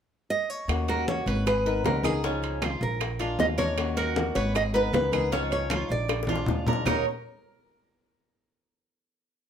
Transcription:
0.30 D#5
0.50 C#5
0.68 D#2 D#3 A#3 C#4 F#4, high bongo, high conga, high timbale, claves
0.88 F#4 A#4, high conga, high timbale
1.07 D#3 A#3 C#4 F#4 C#5, high bongo, high conga, low timbale
1.26 G#1 B4, high timbale
1.46 G#4 B4, muted nylon-string guitar stroke, high bongo, high timbale, claves
1.66 G#3 B3 D#4 A#4 B4, high conga
1.84 C#2 G#3 B3 D#4 A#4, high bongo, low bongo, high conga, high timbale, low timbale
2.03 G#3 B3 D#4 G#4 A#4, high conga, high timbale, claves
2.23 C#3 F3 G#3 C#4 D#4 F4, high bongo, high conga
2.43 high bongo, high conga, high timbale
2.62 F3 G#3 D#4 F4, high bongo, high conga, high timbale, low timbale, claves
2.81 A#1 A#4, high bongo, high conga
3.00 muted nylon-string guitar stroke, high bongo, high conga, high timbale, claves
3.19 G#3 D4 F4, high bongo, high conga, high timbale
3.39 D#2 F3 G#3 D4 F4 D#5, high bongo, low bongo, high conga, low timbale
3.58 G#3 D4 F4 A#4 C#5, high conga, high timbale
3.77 D#3 A#3 C#4 F#4, high bongo, high conga, high timbale, claves
3.97 F#4 A#4, high conga, high timbale
4.16 D#3 A#3 C#4 F#4, high bongo, high conga, low timbale
4.35 G#1 B4 C#5, high timbale
4.55 G#4 D#5, muted nylon-string guitar stroke, high bongo, high conga, high timbale, claves
4.74 G#3 B3 D#4 A#4 B4, high conga
4.93 C#2 G#3 B3 D#4 A#4 B4, high bongo, low bongo, high conga, high timbale, low timbale
5.12 G#3 B3 D#4 G#4 A#4, high conga, high timbale, claves
5.32 C#3 F3 G#3 C#4 D#4 F4 C#5, high bongo, high conga
5.51 C#5, high bongo, high conga, high timbale
5.70 F3 G#3 D#4 F4, high bongo, high conga, high timbale, low timbale, claves
5.89 A#1 D5, high bongo, high conga
6.08 muted nylon-string guitar stroke, high bongo, high conga, high timbale, claves
6.23 high bongo
6.27 G#3 D4 F4, high conga, high timbale
6.36 high bongo
6.46 D#2 F3 G#3 D4 F4, low bongo, low conga
6.67 G#3 D4 F4 A#4, low conga, low timbale
6.73 low bongo
6.86 D#2 D#3 A#3 C#4 D#4 F#4 A#4 C#5, low bongo, low conga, low timbale, claves

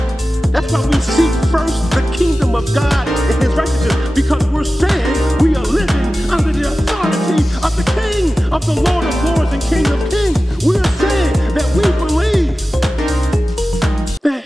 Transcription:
Already playing: A3 B3 C4 G4
0.09 closed hi-hat
0.19 A1 C4 A4, open hi-hat, shaker
0.34 closed hi-hat, shaker
0.43 kick, closed hi-hat, shaker
0.58 C4 A4, low conga
0.69 A2, open hi-hat, shaker
0.83 A1, closed hi-hat, low conga, shaker
0.93 kick, snare, clap, closed hi-hat, shaker
1.08 A3 B3 C4 G4 A4, cross-stick, snare, closed hi-hat
1.18 A1, open hi-hat, shaker
1.33 closed hi-hat, shaker
1.43 E4 G4, kick, closed hi-hat, shaker
1.58 snare, closed hi-hat, high conga
1.67 A1, open hi-hat, shaker
1.82 snare, high conga, shaker
1.92 A3 B3 C4 E4 G4, kick, snare, clap, closed hi-hat, shaker
2.08 closed hi-hat
2.17 A1 E4 G4, open hi-hat, shaker
2.32 closed hi-hat, shaker
2.42 E4 G4, kick, closed hi-hat, shaker
2.56 snare, low conga
2.66 A2 E4 G4, open hi-hat, shaker
2.81 A1, kick, snare, closed hi-hat, low conga, shaker
2.91 kick, snare, clap, closed hi-hat, shaker
3.06 C4 D4 D#4 A4 A#4, cross-stick, snare, closed hi-hat
3.16 C2, open hi-hat, shaker
3.31 closed hi-hat, shaker
3.41 G4 A#4, kick, closed hi-hat, shaker
3.56 closed hi-hat, high conga
3.66 C2, open hi-hat, shaker
3.81 G4 A#4, snare, high conga, shaker
3.90 C4 D4 D#4 A#4, kick, snare, clap, closed hi-hat, shaker
4.06 closed hi-hat
4.16 C2 D#4 G4, open hi-hat, shaker
4.30 closed hi-hat, shaker
4.40 kick, closed hi-hat, shaker
4.55 D#4 G4, low conga
4.65 G1, open hi-hat, shaker
4.80 C2, closed hi-hat, low conga, shaker
4.90 kick, snare, clap, closed hi-hat, shaker
5.04 C4 D4 D#4 G4 A#4, cross-stick, snare, closed hi-hat
5.14 C2, open hi-hat, shaker
5.30 closed hi-hat, shaker
5.40 G#3 F4, kick, closed hi-hat, shaker
5.54 snare, closed hi-hat, high conga, low conga
5.64 F1, cross-stick, open hi-hat, shaker
5.79 snare, closed hi-hat, high conga, shaker
5.89 F3 G3 G#3 D#4 F4, kick, snare, clap, closed hi-hat, shaker
6.04 closed hi-hat
6.14 F1 G#3 F4, open hi-hat, shaker
6.29 closed hi-hat, shaker
6.38 G#3 F4, kick, closed hi-hat, shaker
6.54 snare, closed hi-hat, low conga
6.63 F1 D#4 G4, open hi-hat, shaker
6.78 F1, kick, closed hi-hat, low conga, shaker
6.88 snare, clap, closed hi-hat, shaker
7.03 F3 G3 G#3 D#4 G4 A#4, cross-stick, snare, closed hi-hat
7.12 open hi-hat, shaker
7.28 closed hi-hat, shaker
7.38 kick, closed hi-hat, crash, ride, shaker
7.53 closed hi-hat, high conga
7.63 A1, open hi-hat, ride, shaker
7.78 snare, high conga, shaker
7.87 A3 B3 C4 G4 C5, kick, snare, clap, closed hi-hat, ride, shaker
8.03 closed hi-hat
8.12 A1, open hi-hat, ride, shaker
8.27 closed hi-hat, shaker
8.37 kick, closed hi-hat, ride, shaker
8.52 low conga
8.62 A2, open hi-hat, ride, shaker
8.77 A1 A4, closed hi-hat, low conga, shaker
8.86 A4, kick, snare, clap, closed hi-hat, ride, shaker
9.01 A3 B3 C4 G4, cross-stick, snare, closed hi-hat
9.11 A1, open hi-hat, ride, shaker
9.26 closed hi-hat, shaker
9.36 kick, closed hi-hat, ride, shaker
9.51 snare, closed hi-hat, high conga
9.61 A1, open hi-hat, ride, shaker
9.75 G4, snare, high conga, shaker
9.85 A3 B3 C4 G4 A4, kick, snare, clap, closed hi-hat, ride, shaker
10.01 A4, closed hi-hat
10.11 A1, open hi-hat, ride, shaker
10.26 closed hi-hat, shaker
10.35 kick, closed hi-hat, ride, shaker
10.51 snare, low conga
10.60 A2, open hi-hat, ride, shaker
10.75 A1, kick, snare, closed hi-hat, low conga, shaker
10.84 kick, snare, clap, closed hi-hat, ride, shaker
10.99 C4 D4 D#4 A#4, cross-stick, snare, closed hi-hat
11.10 C2 C5, open hi-hat, ride, shaker
11.25 closed hi-hat, shaker
11.34 kick, closed hi-hat, ride, shaker
11.50 closed hi-hat, high conga
11.59 C2, open hi-hat, ride, shaker
11.74 snare, high conga, shaker
11.84 C4 D4 D#4 A#4 D#5, kick, snare, clap, closed hi-hat, ride, shaker
11.99 closed hi-hat
12.09 C2, open hi-hat, ride, shaker
12.24 closed hi-hat, shaker
12.33 kick, closed hi-hat, ride, shaker
12.49 low conga
12.59 G1, open hi-hat, ride, shaker
12.73 C2 C5, closed hi-hat, low conga, shaker
12.83 C5, kick, snare, clap, closed hi-hat, ride, shaker
12.98 C4 D4 D#4 A#4, cross-stick, snare, closed hi-hat
13.08 C2, open hi-hat, ride, shaker
13.23 closed hi-hat, shaker
13.33 G#4, kick, closed hi-hat, ride, shaker
13.48 snare, closed hi-hat, high conga
13.57 F1 A#4, open hi-hat, ride, shaker
13.73 A#4, snare, high conga, shaker
13.82 F3 G3 G#3 D#4, kick, snare, clap, closed hi-hat, ride, shaker
13.98 closed hi-hat
14.07 F1, open hi-hat, ride, shaker

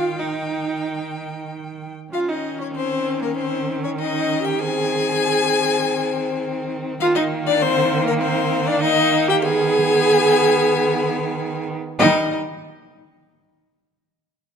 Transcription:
Already playing: D#3 F4 F5 G5
0.18 D#4 D#5
2.13 D#3 C#4 F4 F5
2.29 D#4 D#5
2.59 C#4 C#5
2.75 C4 C5
3.22 A#3 A#4
3.37 C4 C5
3.83 C#4 C#5
3.99 C#4 D#4 D#5
4.43 G4 G5
4.59 C4 G#4 G#5
7.00 D#3 A#3 F4 F5
7.15 D#4 D#5
7.46 D4 D5
7.61 C4 C5
8.06 A#3 A#4
8.21 C4 C5
8.67 D4 D5
8.81 A#3 D#4 D#5
9.28 G4 G5
9.43 B3 G#4 G#5
11.99 D#3 G3 D#4 D#5

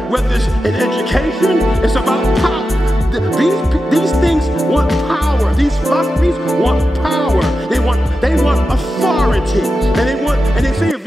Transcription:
Already playing: A3 E4 F#4 A4
0.17 G1, cabasa
0.35 cabasa
0.48 kick, cabasa
0.66 G2
0.77 F#3 B3 E4 B4, cabasa
0.98 cabasa
1.11 G1, kick, cabasa
1.41 F#3 B3 E4 A4, cabasa
1.60 G1, high bongo, cabasa
1.74 kick, cabasa
2.04 F#3 B3 E4 A4, cabasa
2.24 G1, cabasa
2.35 F#3 B3 E4 A4, kick, snare, cabasa
2.70 G1, cabasa
2.87 cabasa
3.01 kick, cabasa
3.19 G2
3.30 E3 C4 D4 C5, cabasa
3.50 cabasa
3.64 C2 E3 D4 A4, kick, cabasa
3.93 E3 C4 D4 A4, cabasa
4.12 C2, high bongo, cabasa
4.27 kick, cabasa
4.56 E3 C4 D4 A4, cabasa
4.76 C2, cabasa
4.88 E3 C4 D4 A4, kick, snare, cabasa
5.21 C2, cabasa
5.40 cabasa
5.53 kick, cabasa
5.70 G1
5.82 E3 C4 D4 C5, cabasa
6.03 cabasa
6.16 C2, kick, cabasa
6.45 E3 C4 D4 A4, cabasa
6.65 C2, high bongo, cabasa
6.79 kick, cabasa
7.08 E3 C4 D4 A4, cabasa
7.29 C2, cabasa
7.41 E3 C4 D4 A4, kick, snare, cabasa
7.74 C2, cabasa
7.92 cabasa
8.06 kick, cabasa
8.23 C2
8.35 F#3 B3 E4 B4, cabasa
8.55 cabasa
8.69 G1 F#3 A3 E4, kick, cabasa
8.97 F#3 B3 E4
9.01 A4, cabasa
9.18 G1, high bongo, cabasa
9.32 kick, cabasa
9.61 F#3 B3 E4 A4, cabasa
9.82 G1, cabasa
9.93 F#3 B3 E4 A4, kick, snare, cabasa
10.27 G1, cabasa
10.45 cabasa
10.59 kick, cabasa
10.77 G2
10.88 F#3

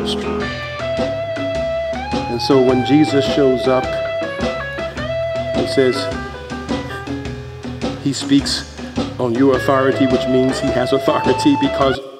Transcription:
Already playing: D#2 B2 G#3
0.21 D#2 B2 G#3, snare, ride
0.40 E1 E2 B2 D5, kick, snare, crash
0.79 E1 E2 B2 E5, snare, ride
0.97 G#1 E2 C#3, kick, snare, ride
1.36 G#1 E2 C#3 E5, snare, ride
1.55 D2 E2 B2, kick, ride
1.93 D2 E2 B2 G#5, snare, ride
2.11 E1 E2 C#3, kick, snare, ride
2.50 B1 E2 C#3 E5, snare, ride
2.68 A1 A2 E3 G5, kick, ride
3.07 A1 A2 E3 E5, snare, ride
3.25 C#2 A2 F#3, kick, snare, ride
3.64 A2 F#3 G5, snare, ride
3.82 G1 A2 E3 E5, kick, ride
4.06 E5
4.21 A2 E3 C#5, snare, ride
4.39 C#2 A2 F#3, kick, snare, ride
4.43 E5
4.61 C#5
4.78 C#2 A2 F#3 E5, snare, ride
4.96 E1 E2 B2 E5, kick, ride
5.35 E1 E2 B2, snare, ride
5.54 G#1 E2 C#3, kick, snare, ride
5.92 G#1 E2 C#3 B4, snare, ride
6.11 D2 E2 B2 G4, kick, ride
6.34 B4
6.50 D2 E2 B2 G4, snare, ride
6.68 E1 E2 C#3 B4, kick, snare, ride
6.90 G4
7.07 E1 E2 C#3 G#4, snare, ride
7.25 E1 E2 B2, kick, ride
7.63 E1 E2 B2, snare, ride
7.81 G#1 E2 C#3, kick, snare, ride
8.20 E2 C#3, snare, ride
8.38 D2 E2 B2, kick, ride
8.77 E2 B2, snare, ride
8.96 G#1 E2 C#3, kick, snare, ride
9.35 G#1 E2 C#3, snare, ride
9.53 A1 A2 E3 C#5, kick, snare, ride
9.92 A1 A2 E3 E5, snare, ride
10.10 C#2 A2 F#3, kick, snare, ride
10.47 C#2 A2 F#3 A3 C#4 E4 G4, snare, ride
10.51 E5
10.67 G1 A2 E3, kick, ride
11.05 G1 A2 E3 A5, snare, ride
11.24 A1 A2 F#3, kick, snare, ride
11.63 D2 A2 F#3 E5, snare, ride
11.81 E1 E2 B2 G5, kick, ride

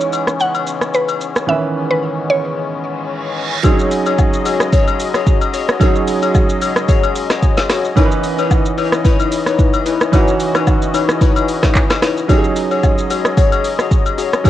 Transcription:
Already playing: C#3 E3 G#3 B3 C#4 D#4 B4 C#5
0.01 shaker
0.13 high agogo, shaker
0.27 cross-stick, shaker
0.40 F#5, shaker
0.55 high agogo, shaker
0.67 shaker
0.82 cross-stick, shaker
0.94 B4, shaker
1.09 high agogo, shaker
1.21 shaker
1.36 cross-stick, shaker
1.47 D#3 E3 C#4 B4 E5
1.91 B4
2.30 C#5
2.56 reverse cymbal
3.63 C#3 F#3 G#3 C4 D#4 F#4 G#4 C#5 D#5, kick, high agogo, shaker
3.71 C#4
3.79 shaker
3.91 open hi-hat, shaker
4.06 F#4 G#4 C#5, high agogo, shaker
4.18 kick, low woodblock, shaker
4.33 shaker
4.45 F#4 G#4 C#5, open hi-hat, high agogo, shaker
4.60 cross-stick, shaker
4.72 F#4 G#4 C#5, kick, shaker
4.87 high agogo, shaker
4.99 open hi-hat, shaker
5.14 F#4 G#4 C#5, cross-stick, shaker
5.26 kick, shaker
5.41 high agogo, shaker
5.53 F#4 G#4 C#5, open hi-hat, shaker
5.68 cross-stick, shaker
5.79 F#3 C#4 D#4 F#4 G#4 C#5, kick, high agogo, shaker
5.95 shaker
6.07 open hi-hat, shaker
6.22 F#4 G#4 C#5, high agogo, shaker
6.34 kick, low woodblock, shaker
6.49 shaker
6.61 F#4 G#4 C#5, open hi-hat, high agogo, shaker
6.76 cross-stick, shaker
6.88 F#4 G#4 C#5, kick, shaker
7.04 high agogo, shaker
7.16 open hi-hat, shaker
7.30 F#4 G#4 C#5, cross-stick, snare, shaker
7.43 kick, shaker
7.57 snare, high agogo, shaker
7.69 F#4 G#4 C#5, cross-stick, snare, open hi-hat, shaker
7.85 shaker
7.96 E3 B3 C#4 D#4 E4 A#4 B4 C#5, kick, high agogo, shaker
8.05 B4
8.11 shaker
8.24 open hi-hat, shaker
8.38 D#4 E4 B4 C#5, high agogo, shaker
8.51 kick, low woodblock, shaker
8.66 shaker
8.78 D#4 E4 B4 C#5, open hi-hat, high agogo, shaker
8.92 cross-stick, shaker
9.05 D#4 E4 B4 C#5, kick, shaker
9.20 high agogo, shaker
9.32 open hi-hat, shaker
9.46 D#4 E4 B4 C#5, cross-stick, shaker
9.59 kick, shaker
9.74 high agogo, shaker
9.86 D#4 E4 B4 C#5, open hi-hat, shaker
10.01 cross-stick, shaker
10.12 E3 C#4 D#4 E4 F#4 B4 C#5, kick, high agogo, shaker
10.28 shaker
10.40 open hi-hat, shaker
10.55 D#4 E4 B4 C#5, cross-stick, high agogo, shaker
10.67 kick, low woodblock, shaker
10.82 shaker
10.94 D#4 E4 B4 C#5, open hi-hat, high agogo, shaker
11.09 cross-stick, shaker
11.21 D#4 E4 B4 C#5, kick, shaker
11.36 high agogo, shaker
11.48 open hi-hat, shaker
11.63 D#4 E4 B4 C#5, kick, cross-stick, snare, shaker
11.75 kick, clap, shaker
11.90 cross-stick, snare, high agogo, shaker
12.02 D#4 E4 B4 C#5, cross-stick, snare, open hi-hat, shaker
12.17 shaker
12.28 F#3 G#3 C#4 D#4 F#4 G4 G#4 C#5, kick, high agogo, shaker
12.38 G#4
12.44 shaker
12.56 open hi-hat, shaker
12.71 F#4 G#4 C#5, high agogo, shaker
12.83 kick, low woodblock, shaker
12.98 shaker
13.10 F#4 G#4 C#5, open hi-hat, high agogo, shaker
13.25 cross-stick, shaker
13.37 F#4 G#4 C#5, kick, shaker
13.52 high agogo, shaker
13.64 open hi-hat, shaker
13.79 F#4 G#4 C#5, cross-stick, shaker
13.91 kick, shaker
14.06 high agogo, shaker
14.18 F#4 G#4 C#5, open hi-hat, shaker
14.33 cross-stick, shaker
14.44 F#3 C#4 F#4 G#4 C#5, kick, high agogo, shaker

